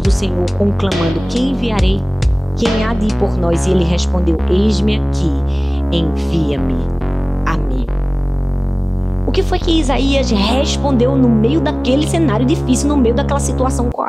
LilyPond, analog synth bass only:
\new Staff \with { instrumentName = "Analog synth bass" } { \clef bass \time 4/4 \key ces \lydian \tempo 4 = 69 ges,,4 ges,,2 f,,8 ces,8 | des,4 des,2~ des,8 f,,8 | ges,,4 ges,,2 f,,8 ces,8 | des,1 | }